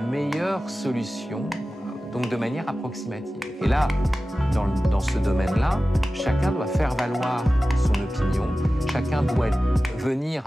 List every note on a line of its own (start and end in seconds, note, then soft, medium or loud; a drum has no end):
0.00 3.61 G#3 medium
0.00 3.66 G#3 medium
0.00 3.62 C#4 medium
0.00 10.07 C#4 medium
0.00 3.64 E4 medium
0.00 3.65 B4 medium
0.00 3.65 D#5 medium
0.33 10.07 F#4 medium
0.33 finger snap medium
0.43 10.07 B4 medium
1.52 finger snap medium
2.24 finger snap medium
3.42 finger snap medium
3.61 4.31 F#3 medium
3.61 4.34 C#4 medium
3.65 4.12 F#1 loud
3.65 4.35 E4 medium
3.65 4.37 A4 loud
3.65 kick loud
3.81 low woodblock medium
3.81 shaker soft
3.90 finger snap medium
4.05 kick loud
4.05 shaker medium
4.13 finger snap loud
4.29 5.50 F#3 medium
4.29 shaker soft
4.35 4.60 C#2 medium
4.35 5.53 C#4 medium
4.35 5.55 E4 medium
4.41 5.56 A4 loud
4.52 kick medium
4.52 shaker medium
4.62 5.46 B1 medium
4.76 shaker soft
4.85 5.53 C#5 medium
4.85 kick loud
4.93 7.47 E5 medium
5.00 shaker medium
5.08 finger snap loud
5.24 shaker soft
5.47 low woodblock medium
5.47 shaker medium
5.52 6.22 F#3 loud
5.52 6.25 C#4 medium
5.56 6.03 F#1 loud
5.56 6.26 E4 medium
5.56 6.27 B4 loud
5.56 kick loud
5.71 low woodblock medium
5.71 shaker soft
5.95 kick loud
5.95 shaker medium
6.03 finger snap loud
6.19 6.85 C#5 medium
6.19 shaker soft
6.23 7.18 F#3 medium
6.23 7.20 C#4 medium
6.28 6.50 C#2 medium
6.28 7.21 E4 medium
6.28 7.23 A4 loud
6.43 shaker medium
6.67 shaker soft
6.75 kick loud
6.90 shaker medium
6.99 finger snap loud
7.14 low woodblock medium
7.14 shaker soft
7.21 7.37 F#3 medium
7.21 7.38 C#4 medium
7.21 7.38 E4 medium
7.21 finger snap medium
7.25 7.39 A4 loud
7.38 shaker medium
7.42 7.93 B1 loud
7.42 8.13 B2 medium
7.42 8.15 B3 medium
7.42 kick loud
7.48 8.17 D#4 medium
7.48 8.18 C#5 loud
7.62 low woodblock soft
7.62 shaker soft
7.71 10.07 D#5 medium
7.71 finger snap medium
7.85 kick loud
7.85 shaker medium
7.94 finger snap loud
8.10 9.31 B2 medium
8.10 shaker soft
8.16 8.40 F#1 medium
8.16 9.34 B3 medium
8.16 9.36 D#4 medium
8.22 9.37 C#5 loud
8.33 kick medium
8.33 shaker medium
8.42 9.27 D#2 medium
8.57 shaker soft
8.65 kick loud
8.81 shaker medium
8.89 finger snap loud
9.05 shaker soft
9.28 low woodblock medium
9.28 shaker medium
9.32 10.03 B2 medium
9.32 10.05 B3 medium
9.32 kick loud
9.37 9.83 B1 loud
9.37 10.07 D#4 medium
9.41 10.07 D#5 loud
9.52 low woodblock soft
9.52 shaker soft
9.76 kick loud
9.76 shaker medium
9.85 finger snap loud
10.00 shaker soft